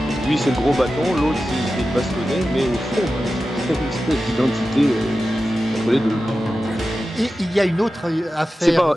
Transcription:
Already playing: D3 A3 D4
0.07 C#2 D3 A3 D4 A5, snare
0.16 kick
0.23 B1 B2 F#3 B3 G#5, kick, ride
0.39 B1 B2 F#3 B3, snare
0.48 F#5
0.55 B1 B2 F#3 B3, kick, ride
0.70 B1 B2 F#3 B3, snare
0.78 kick
0.86 B1 B2 F#3 B3 E5, kick, ride
1.01 B1 B2 F#3 B3 D5, snare
1.17 B1 B2 F#3 B3 G#5, kick, ride
1.32 F#1 F#2 C#3 F#3 G#5, snare
1.41 kick
1.47 F#1 F#2 C#3 F#3 F#5, kick, crash
1.63 F#1 F#2 C#3 F#3, snare
1.73 E5
1.78 F#1 F#2 C#3 F#3, kick, ride
1.94 F#1 F#2 C#3 F#3, snare
2.02 kick
2.10 F#1 F#2 C#3 F#3 D5, kick, ride
2.26 F#1 F#2 C#3 F#3 C#5, snare
2.41 F#1 F#2 C#3 F#3, kick, ride
2.46 E5
2.57 C#2 F#2 C#3 F#3, snare
2.62 D5, kick
2.74 B1 B2 F#3 B3, kick, ride
2.91 B1 B2 F#3 B3, snare
3.06 B1 B2 F#3 B3, kick, ride
3.23 B1 B2 F#3 B3, snare
3.32 kick
3.40 B1 B2 F#3 B3, kick, ride
3.57 B1 B2 F#3 B3, snare
3.74 B1 B2 F#3 B3, kick, ride
3.93 B1 B2 F#3 B3, snare
4.10 A1 A2 E3 A4, kick, crash
4.14 A3
4.29 kick, crash
4.48 crash
4.65 kick, crash
4.83 crash
5.01 kick, crash
5.20 crash
5.38 kick, crash
5.56 crash
5.74 snare
5.92 high tom
6.10 high tom
6.28 mid tom
6.46 mid tom
6.65 floor tom
6.79 A1 A2 E3 A3 A4, kick, snare, crash

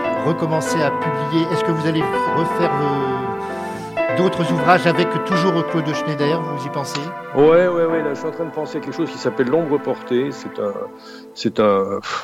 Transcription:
0.04 A1 C3 A3 B3 E4 A4 E5 A5 B5
0.16 C4 C5
0.53 C4 C5
0.66 B3 B4
0.79 A1
1.02 A3 A4
1.27 C2
1.52 A3 A4
1.77 G1
2.00 F1 G3 G4 A4 F5 G5
2.13 B3 B4
2.26 F3 G3 A3
2.50 A3 A4
2.63 G3 G4
2.75 F1
3.00 G3 G4
3.25 F1
3.49 F3 G3 A3
3.73 A1 E5 B5
3.97 E4 E5
4.09 C4 C5
4.46 C3 A3 B3 C4 C5
4.58 B3 B4
4.95 A3 A4
5.32 D4 D5
5.68 C4 C5
5.93 D4 B4 D5 F5 D6
6.19 D3 F3 B3
7.42 D3 F3 B3
7.89 A1 A3 C4 E4 A4 B4
7.93 B4

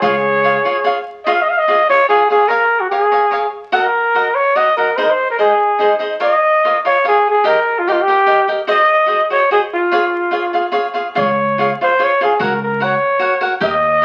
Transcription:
0.00 C#2 F4 G#4 C#5 F5
0.44 F4 G#4 C#5 F5
0.65 F4 G#4 C#5 F5
0.84 F4 G#4 C#5 F5
1.25 F4 G#4 C#5 D#5 F5
1.33 F5
1.42 D#5
1.50 F5
1.58 D#5
1.68 F4 G#4 C#5 F5
1.89 F4 G#4 C#5 F5
2.09 F4 G#4 C#5 F5
2.30 F4 G#4 C#5 F5
2.48 A#4 C#5 F5 G#5
2.80 F#4
2.90 G#4 A#4 C#5 F5 G#5
3.12 A#4 C#5 F5 G#5
3.31 A#4 C#5 F5 G#5
3.72 F#4 A#4 D#5 F#5
4.15 F#4 A#4 D#5 F#5
4.35 C#5
4.56 F#4 A#4 D#5 F#5
4.77 F#4 A#4 D#5 F#5
4.97 D#4 G#4 C5 D#5
5.03 A#4
5.10 C5
5.30 A#4
5.39 D#4 G#4 C5 D#5
5.79 D#4 G#4 C5 D#5
5.99 D#4 G#4 C5 D#5
6.20 F4 A#4 C#5 D#5 F5
6.65 F4 A#4 C#5 F5
6.85 F4 A#4 C#5 F5
7.04 F4 G#4 A#4 C#5 F5
7.30 G#4
7.44 G4 A#4 D#5 G5
7.79 F4
7.87 G4 A#4 D#5 G5
7.92 F4
8.02 G4
8.08 G4 A#4 D#5 G5
8.26 G4 A#4 D#5 G5
8.48 G4 A#4 D#5 G5
8.67 F#4 G#4 C5 D#5
9.06 F#4 G#4 C5 D#5
9.30 F#4 G#4 C5 C#5 D#5
9.51 F#4 G#4 C5 D#5
9.73 F4
9.91 F4 G#4 C#5 F5
10.31 F4 G#4 C#5 F5
10.53 F4 G#4 C#5 F5
10.72 F4 G#4 C#5 F5
10.94 F4 G#4 C#5 F5
11.15 C#2 F4 G#4 C#5 F5
11.58 F4 G#4 C#5 F5
11.81 F4 G#4 C5 C#5 F5
11.99 F4 G#4 C#5 F5
12.04 C#5
12.21 F4 G#4 C#5 F5
12.40 C#2 F#4 A#4 C#5 F#5
12.62 A#4
12.80 F#4 A#4 C#5 F#5
13.19 F#4 A#4 C#5 F#5
13.41 F#4 A#4 C#5 F#5
13.60 D#2 G4 A#4 D#5 G5
14.02 G4 A#4

